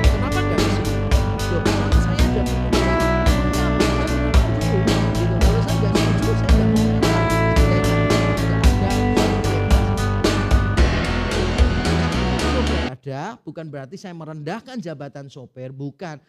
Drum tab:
CC |--------|--------|--------|--------|
RD |--------|--------|--------|--------|
HH |xxxxxxxx|xxxxxxxx|xxxxxxxx|xxxxxxxx|
SD |--o---o-|--o---o-|--o---o-|--o---o-|
BD |o---o--o|o---o---|o---o---|o---o---|

CC |--------|x-------|
RD |--------|-xxxxxxx|
HH |xxxxxxxx|--------|
SD |--o---o-|o-o-o-o-|
BD |o---o--o|o--o----|